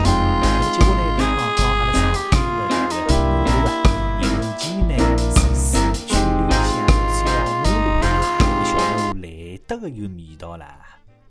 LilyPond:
<<
  \new Staff \with { instrumentName = "Tenor saxophone" } { \time 4/4 \key f \dorian \tempo 4 = 79 f'4. aes'4~ aes'16 g'16 f'8. ees'16 | e'2 r2 | r8 f'4. ees'8 f'4. | }
  \new Staff \with { instrumentName = "Clean electric guitar" } { \time 4/4 \key f \dorian r8 <c' ees' aes'>8 r8 <c' ees' aes'>8 r8 <c' ees' aes'>8 r8 <c' ees' aes'>8 | r8 <c' e' bes'>8 r8 <c' e' bes'>8 r8 <c' e' bes'>8 r8 <c' e' bes'>8 | r8 <ees' aes' c''>8 r8 <ees' aes' c''>8 r8 <ees' aes' c''>8 r8 <ees' aes' c''>8 | }
  \new Staff \with { instrumentName = "Grand piano" } { \time 4/4 \key f \dorian <g aes c' ees' g''>1 | <bes d' e' g'>2~ <bes d' e' g'>8 <bes d' e' bes'>4. | <aes c' ees' g'>2. <aes c' ees' g'>4 | }
  \new Staff \with { instrumentName = "Fingered electric bass" } { \clef bass \time 4/4 \key f \dorian f,,8 aes,,16 r16 aes,,8. r16 g,,8 f,,16 r4 r16 | c,8 bes,,16 r16 g,,8. r8 aes,,16 bes,,8 c,8 g,,16 r16 | f,,8 aes,,16 r16 aes,,8. r16 g,,8 f,,16 r4 r16 | }
  \new DrumStaff \with { instrumentName = "Drums" } \drummode { \time 4/4 hh8 hh16 hh16 <hh bd ss>8 hh16 hh16 hh8 hh16 hh16 <hh bd ss>8 hh16 hh16 | hh8 hh16 hh16 <hh bd ss>8 hh16 hh16 hh8 hh16 hh16 <hh bd ss>8 hh16 hh16 | hh8 hh16 hh16 <hh bd ss>8 hh16 hh16 hh8 hh16 hh16 <hh bd ss>8 hh16 hh16 | }
>>